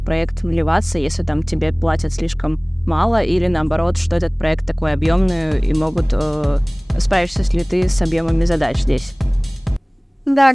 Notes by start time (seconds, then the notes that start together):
Already playing: E1
5.05 kick, closed hi-hat
5.18 closed hi-hat
5.28 open hi-hat
5.41 closed hi-hat
5.51 kick, closed hi-hat
5.64 closed hi-hat
5.75 open hi-hat
5.87 closed hi-hat
5.98 kick, closed hi-hat
6.10 closed hi-hat
6.21 open hi-hat
6.33 closed hi-hat
6.44 kick, closed hi-hat
6.56 closed hi-hat
6.67 open hi-hat
6.79 closed hi-hat
6.90 kick, closed hi-hat
7.02 closed hi-hat
7.13 open hi-hat
7.25 closed hi-hat
7.36 kick, closed hi-hat
7.48 closed hi-hat
7.59 open hi-hat
7.71 closed hi-hat
7.82 kick, closed hi-hat
7.95 closed hi-hat
8.05 open hi-hat
8.18 closed hi-hat
8.28 kick, closed hi-hat
8.41 closed hi-hat
8.52 open hi-hat
8.64 closed hi-hat
8.75 kick, closed hi-hat
8.87 closed hi-hat
8.98 open hi-hat
9.10 closed hi-hat
9.21 kick, closed hi-hat
9.33 closed hi-hat
9.44 open hi-hat
9.56 closed hi-hat
9.67 kick, closed hi-hat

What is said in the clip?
проект вливаться, если там тебе платят слишком мало, или наоборот, что этот проект такой объемный, и могут а, справишься ли ты с объемами задач здесь. Да,